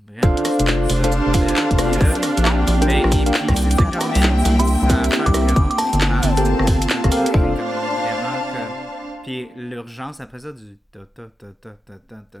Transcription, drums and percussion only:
0.23 kick loud
0.23 shaker soft
0.37 closed hi-hat soft
0.45 cross-stick medium
0.45 open hi-hat loud
0.45 shaker medium
0.59 closed hi-hat medium
0.59 shaker soft
0.67 clap loud
0.67 shaker soft
0.90 open hi-hat loud
0.90 shaker medium
1.04 closed hi-hat medium
1.04 shaker soft
1.12 shaker soft
1.34 kick loud
1.34 open hi-hat loud
1.34 shaker medium
1.49 closed hi-hat medium
1.49 shaker soft
1.56 clap loud
1.56 shaker soft
1.71 kick medium
1.71 closed hi-hat medium
1.79 cross-stick medium
1.79 open hi-hat loud
1.79 shaker medium
1.93 closed hi-hat medium
1.93 shaker soft
2.01 kick loud
2.01 shaker soft
2.15 closed hi-hat soft
2.23 cross-stick medium
2.23 open hi-hat loud
2.23 shaker medium
2.37 closed hi-hat medium
2.37 shaker soft
2.45 clap loud
2.45 shaker soft
2.68 open hi-hat loud
2.68 shaker medium
2.82 closed hi-hat medium
2.82 shaker soft
2.90 shaker soft
3.04 cross-stick medium
3.12 kick loud
3.12 open hi-hat loud
3.12 shaker medium
3.26 closed hi-hat medium
3.26 shaker soft
3.34 clap loud
3.34 shaker soft
3.48 kick medium
3.48 cross-stick medium
3.48 closed hi-hat medium
3.56 open hi-hat loud
3.56 shaker medium
3.71 closed hi-hat medium
3.71 shaker soft
3.79 kick loud
3.79 shaker soft
3.93 closed hi-hat soft
4.01 cross-stick medium
4.01 open hi-hat loud
4.01 shaker medium
4.15 closed hi-hat medium
4.15 shaker soft
4.23 clap loud
4.23 shaker soft
4.45 open hi-hat loud
4.45 shaker medium
4.60 closed hi-hat medium
4.60 shaker soft
4.67 shaker soft
4.90 kick loud
4.90 open hi-hat loud
4.90 shaker medium
5.04 closed hi-hat medium
5.04 shaker soft
5.12 clap loud
5.12 shaker soft
5.26 kick medium
5.26 closed hi-hat medium
5.34 cross-stick medium
5.34 open hi-hat loud
5.34 shaker medium
5.49 closed hi-hat medium
5.49 shaker soft
5.56 kick loud
5.56 shaker soft
5.71 closed hi-hat soft
5.79 cross-stick medium
5.79 open hi-hat loud
5.79 shaker medium
5.93 closed hi-hat medium
5.93 shaker soft
6.01 clap loud
6.01 shaker soft
6.23 open hi-hat loud
6.23 shaker medium
6.37 closed hi-hat medium
6.37 shaker soft
6.45 shaker soft
6.59 cross-stick medium
6.67 kick loud
6.67 open hi-hat loud
6.67 shaker medium
6.82 closed hi-hat medium
6.82 shaker soft
6.90 clap loud
6.90 shaker soft
7.04 kick medium
7.04 cross-stick medium
7.04 closed hi-hat soft
7.12 open hi-hat loud
7.12 shaker medium
7.26 closed hi-hat medium
7.26 shaker soft
7.34 kick loud

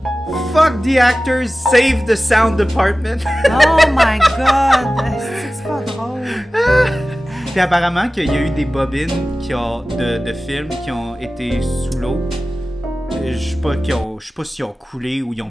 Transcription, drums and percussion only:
0.28 brush sweep soft
1.08 snare soft
1.08 hi-hat pedal medium
1.88 brush sweep soft
2.68 snare soft
2.68 hi-hat pedal soft
3.48 brush sweep soft
4.28 snare soft
4.28 hi-hat pedal soft
5.08 brush sweep soft
5.86 snare soft
5.86 hi-hat pedal soft
6.66 brush sweep soft
7.46 snare soft
7.46 hi-hat pedal soft
8.25 brush sweep soft
8.25 snare soft
9.08 snare soft
9.08 hi-hat pedal soft
9.89 brush sweep soft
9.89 snare soft
10.70 snare soft
10.70 hi-hat pedal soft
11.50 brush sweep soft
11.50 snare soft
12.30 snare soft
12.30 hi-hat pedal soft
13.10 brush sweep soft
13.10 snare soft
13.89 snare soft
13.89 hi-hat pedal soft

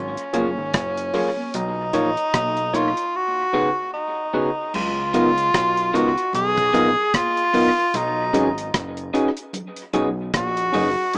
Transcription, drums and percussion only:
0.17 closed hi-hat medium
0.34 closed hi-hat medium
0.34 high conga medium
0.34 low conga medium
0.74 kick loud
0.74 cross-stick loud
0.74 closed hi-hat medium
0.97 closed hi-hat medium
1.14 open hi-hat medium
1.14 low conga medium
1.37 high conga soft
1.54 closed hi-hat medium
1.54 low conga medium
1.93 closed hi-hat medium
1.93 low conga medium
2.17 closed hi-hat medium
2.34 kick medium
2.34 cross-stick loud
2.34 closed hi-hat medium
2.34 high conga soft
2.57 closed hi-hat soft
2.74 closed hi-hat medium
2.97 closed hi-hat medium
4.74 crash loud
4.74 low conga medium
5.14 closed hi-hat medium
5.14 low conga medium
5.38 closed hi-hat medium
5.54 kick loud
5.54 cross-stick loud
5.54 closed hi-hat medium
5.77 closed hi-hat soft
5.95 closed hi-hat medium
6.18 closed hi-hat medium
6.33 closed hi-hat medium
6.33 low conga medium
6.57 kick medium
6.57 closed hi-hat medium
6.73 closed hi-hat medium
6.73 low conga medium
7.13 kick loud
7.13 cross-stick loud
7.13 closed hi-hat loud
7.13 high conga soft
7.37 closed hi-hat medium
7.54 open hi-hat medium
7.54 low conga medium
7.94 closed hi-hat loud
7.94 low conga medium
8.34 closed hi-hat medium
8.34 low conga medium
8.58 closed hi-hat medium
8.74 kick loud
8.74 cross-stick loud
8.74 closed hi-hat medium
8.97 closed hi-hat medium
9.15 closed hi-hat medium
9.37 closed hi-hat medium
9.53 closed hi-hat medium
9.53 low conga medium
9.76 closed hi-hat medium
9.93 closed hi-hat medium
9.93 low conga medium
10.34 kick loud
10.34 cross-stick loud
10.34 closed hi-hat medium
10.34 high conga soft
10.57 closed hi-hat medium
10.74 open hi-hat medium
10.74 low conga medium
11.13 closed hi-hat loud

